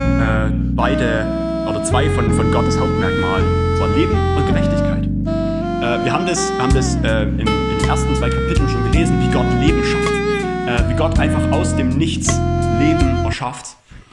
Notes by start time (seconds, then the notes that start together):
Already playing: C#4
0.02 B1 E3 F#3 A3
0.07 B3 C#4
0.81 D#4
1.18 E4
1.91 F#1 G#4
2.25 F1 F3 G3 A#3 A4
2.29 C4 D#4
3.03 A#4
3.38 F1 A4
4.12 F1 G4
4.46 G1 F3 G3 A3
4.50 C4 D4
5.26 E4
5.63 F4
6.34 B1 G4
6.68 C2 F3 G3 A#3, kick, closed hi-hat
6.72 C4 D4
7.08 closed hi-hat
7.46 A4, closed hi-hat
7.79 C2, closed hi-hat
7.84 cross-stick
8.17 closed hi-hat
8.22 A#4
8.55 A1 G4, kick, closed hi-hat
8.91 B1 D#3 F#3 A3, kick, closed hi-hat
8.95 E3 B3 C#4 F#4
9.31 closed hi-hat
9.68 G#4, kick, closed hi-hat
10.02 closed hi-hat
10.06 cross-stick
10.39 F#4, closed hi-hat
10.77 F#1 E4, kick, closed hi-hat
11.13 F1 F3 G3 A#3 D#4, kick, closed hi-hat
11.17 C4 D#4
11.53 closed hi-hat
11.91 closed hi-hat
12.25 F1 F4, closed hi-hat
12.29 cross-stick
12.62 closed hi-hat
12.99 F1, kick, closed hi-hat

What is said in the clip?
äh, beide oder zwei von, von Gottes Hauptmerkmalen, zwar Leben und Gerechtigkeit. Äh, wir haben das, haben das äh, im, in den ersten zwei Kapiteln schon gelesen, wie Gott Leben schafft, äh, wie Gott einfach aus dem Nichts Leben erschafft